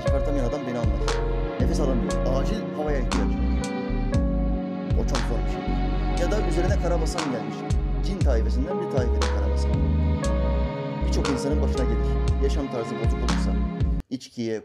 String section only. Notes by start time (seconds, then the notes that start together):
Already playing: F4
0.08 D#3 F#3 C#4
3.13 C#3 A3 B3 G4
4.15 D#3 G#3 C#4 F#4
8.21 C#3 B3 D#4
11.77 G#3 A#3 F4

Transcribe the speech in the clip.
çıkartamayan adam beni anlar. Nefes alamıyor. Acil havaya ihtiyacı var. O çok zor bir şeydir. Ya da üzerine karabasan gelmiş. Cin taifesinden bir taifedir karabasan. Birçok insanın başına gelir. Yaşam tarzı bozuk olursa, içkiye,